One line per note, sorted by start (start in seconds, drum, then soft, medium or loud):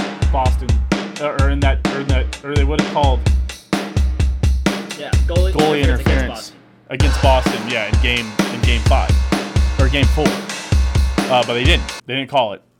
0.22 kick medium
0.22 closed hi-hat medium
0.46 kick medium
0.46 closed hi-hat medium
0.69 kick medium
0.69 closed hi-hat medium
0.92 snare loud
0.92 closed hi-hat medium
1.16 closed hi-hat medium
1.39 kick loud
1.39 closed hi-hat loud
1.62 kick medium
1.62 closed hi-hat medium
1.85 snare loud
1.85 closed hi-hat medium
2.09 kick medium
2.09 closed hi-hat medium
2.33 closed hi-hat medium
2.56 kick medium
2.56 closed hi-hat medium
2.79 snare loud
2.79 closed hi-hat medium
3.03 kick medium
3.03 closed hi-hat medium
3.26 kick loud
3.26 closed hi-hat loud
3.26 tambourine soft
3.49 closed hi-hat medium
3.49 tambourine medium
3.73 snare loud
3.73 closed hi-hat medium
3.73 tambourine medium
3.97 kick medium
3.97 closed hi-hat medium
3.97 tambourine soft
4.20 kick medium
4.20 closed hi-hat medium
4.20 tambourine soft
4.43 kick medium
4.43 closed hi-hat medium
4.43 tambourine soft
4.66 snare loud
4.66 closed hi-hat medium
4.66 tambourine medium
4.90 closed hi-hat medium
4.90 tambourine medium
5.12 kick loud
5.12 closed hi-hat loud
5.12 tambourine soft
5.36 kick medium
5.36 closed hi-hat medium
5.36 tambourine medium
5.59 snare loud
5.59 closed hi-hat loud
5.59 tambourine medium
5.83 kick medium
5.83 closed hi-hat medium
5.83 tambourine soft
6.06 kick medium
6.06 snare medium
7.00 kick loud
7.00 crash medium
7.00 ride medium
7.00 tambourine soft
7.23 kick medium
7.23 ride medium
7.23 tambourine medium
7.46 snare loud
7.46 ride medium
7.46 tambourine medium
7.70 ride medium
7.93 kick medium
7.93 ride medium
8.17 ride medium
8.17 tambourine medium
8.39 snare loud
8.39 ride medium
8.39 tambourine medium
8.63 kick loud
8.63 open hi-hat medium
8.63 ride medium
8.63 tambourine medium
8.86 kick loud
8.86 ride medium
8.86 tambourine soft
9.09 kick loud
9.09 ride medium
9.09 tambourine medium
9.32 snare loud
9.32 ride medium
9.32 tambourine medium
9.56 kick loud
9.56 ride medium
9.56 tambourine soft
9.79 kick medium
9.79 ride medium
9.79 tambourine soft
10.03 kick medium
10.03 ride medium
10.03 tambourine soft
10.26 snare loud
10.26 ride medium
10.26 tambourine medium
10.49 open hi-hat medium
10.49 ride medium
10.49 tambourine medium
10.72 kick loud
10.72 ride medium
10.72 tambourine soft
10.95 kick medium
10.95 ride soft
10.95 tambourine medium
11.18 snare loud
11.18 ride medium
11.18 tambourine medium
11.43 ride medium
11.43 tambourine soft
11.65 kick medium
11.65 ride medium
11.89 ride medium
11.89 tambourine soft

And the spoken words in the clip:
Boston, or or in that or in that or they would have called yeah, goalie, goalie interference, interference, against Boston. yeah, in game in game five or game four, uh, but they didn't. They didn't call it,